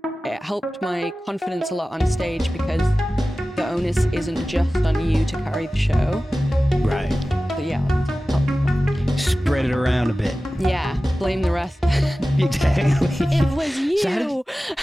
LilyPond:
<<
  \new Staff \with { instrumentName = "Synth arpeggio sound" } { \time 5/4 \key cis \minor \tempo 4 = 153 e'8 dis'4 cis'8 fis'8 gis'4 fis'8 e'4 | fis'8 dis'4 cis'8 fis'8 gis'4 fis'8 dis'4 | fis'8 dis'4 cis'8 fis'8 gis'4 fis'8 dis'4 | fis'8 dis'4 cis'8 fis'8 gis'4 fis'8 e'4 |
fis'8 dis'4 cis'8 fis'8 gis'4 fis'8 e'4 | fis'8 dis'4 cis'8 fis'8 gis'4 fis'8 dis'4 | eis'8 dis'4 cis'8 eis'8 gis'4 eis'8 cis'4 | }
  \new Staff \with { instrumentName = "Upright bass" } { \clef bass \time 5/4 \key cis \minor r1 r4 | gis,,16 b,,8 r16 dis,16 r16 dis,8 gis,,8 r16 gis,,8 r16 gis,8 r8 gis,,8 | gis,,16 b,,8 r16 dis,16 r16 dis,8 gis,,8 r16 gis,,8 r16 gis,8 r8 gis,,8 | fis,,16 b,,8 r16 cis,16 r16 cis,8 fis,,8 r16 fis,,8 r16 fis,8 r8 fis,,8 |
fis,,16 b,,8 r16 cis,16 r16 cis,8 fis,,8 r16 fis,,8 r16 fis,8 r8 ais,,8 | b,,8 r8 b,,8 r16 b,,16 b,,16 r16 b,16 b,,16 dis,16 r16 b,,8 r4 | cis,8 r8 cis,8 r16 cis,16 cis,16 r16 cis16 cis,16 eis,16 r16 cis,8 r4 | }
  \new DrumStaff \with { instrumentName = "Drums" } \drummode { \time 5/4 r4 r4 r4 r4 r4 | <bd cymr>8 cymr8 <cymr sn>8 <bd cymr>8 <cymr sn>8 cymr8 <cymr sn>8 cymr8 <cymr sn>8 <cymr sn>8 | <bd cymr>8 <cymr sn>8 <cymr sn>8 <bd cymr>8 cymr8 <cymr sn>8 <cymr sn>8 cymr8 cymr8 cymr8 | <bd cymr>8 cymr8 <cymr sn>8 <bd cymr>8 cymr8 cymr8 <cymr sn>8 cymr8 cymr8 cymr8 |
<bd cymr>8 <cymr sn>8 <cymr sn>8 <cymr sn>8 cymr8 cymr8 <cymr sn>8 <bd cymr>8 \tuplet 3/2 { <bd sn>8 toml8 tomfh8 } | <bd cymr>8 cymr8 <cymr sn>8 cymr8 <bd cymr sn>8 cymr8 <cymr sn>8 cymr8 <bd cymr>8 cymr8 | <bd cymr>8 cymr8 <cymr sn>8 cymr8 <bd cymr sn>8 cymr8 <cymr sn>8 cymr8 <bd cymr>8 cymr8 | }
>>